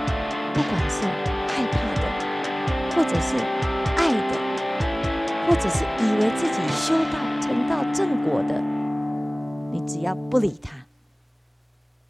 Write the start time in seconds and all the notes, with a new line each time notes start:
0.08 D3 A3 D4 F4, kick, closed hi-hat
0.31 D3 A3 D4 F4, closed hi-hat
0.55 D3 A3 D4 F4, snare, closed hi-hat
0.78 G2 D3 G3 B3 D4, kick, closed hi-hat
1.02 G2 D3 G3 B3 D4, closed hi-hat
1.26 G2 D3 G3 B3 D4, kick, closed hi-hat
1.49 G2 D3 G3 B3 D4, finger snap, closed hi-hat
1.72 G2 D3 G3 B3 D4, kick, closed hi-hat
1.95 G2 D3 G3 B3 D4, kick, closed hi-hat
2.19 G2 D3 G3 B3 D4, closed hi-hat
2.43 G2 D3 G3 B3 D4, finger snap, closed hi-hat
2.67 C3 G3 C4 D4, kick, closed hi-hat
2.90 C3 G3 C4 D4, closed hi-hat
3.14 C3 G3 C4 D4, kick, closed hi-hat
3.38 C3 G3 C4 D4, closed hi-hat
3.62 C3 G3 C4 D4, kick, closed hi-hat
3.84 C3 G3 C4 D4, kick, closed hi-hat
4.09 C3 G3 C4 D4, closed hi-hat
4.33 C3 G3 C4 D4, closed hi-hat
4.57 C3 G3 C4 D4, closed hi-hat
4.80 A2 E3 A3 C#4 E4, kick, closed hi-hat
5.03 A2 E3 A3 C#4 E4, kick, closed hi-hat
5.26 A2 E3 A3 C#4 E4, closed hi-hat
5.51 A2 E3 A3 C#4 E4, kick, closed hi-hat
5.73 C3 E3 G3 C4 E4, kick, closed hi-hat
5.96 C3 E3 G3 C4 E4, closed hi-hat
6.20 C3 E3 G3 C4 E4, closed hi-hat
6.44 C3 E3 G3 C4 E4, closed hi-hat
6.66 D3 A3 D4 F4 A4, snare, crash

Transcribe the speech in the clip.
不管是害怕的，或者是爱的，或者是以为自己修道成道正果的，你只要不理他。